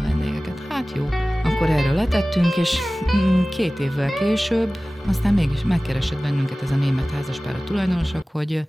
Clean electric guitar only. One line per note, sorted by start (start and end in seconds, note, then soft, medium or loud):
1.12 1.41 F#4 medium
1.46 1.74 A4 medium
1.78 1.87 C5 loud
2.12 2.43 D5 medium
2.44 2.73 C5 medium
2.76 3.05 A4 medium
3.09 3.76 C5 medium
3.76 4.08 B4 medium
4.09 5.74 D5 medium
5.74 6.67 C5 medium